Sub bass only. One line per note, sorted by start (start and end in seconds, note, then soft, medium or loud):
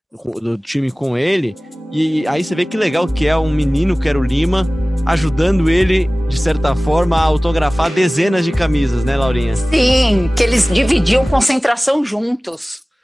3.08 4.75 A1 medium
4.78 5.44 A1 medium
5.46 5.77 A1 medium
5.81 7.82 A1 medium
8.54 10.21 A1 medium
10.24 10.89 A1 medium
10.92 11.23 A1 medium
11.26 11.41 G1 medium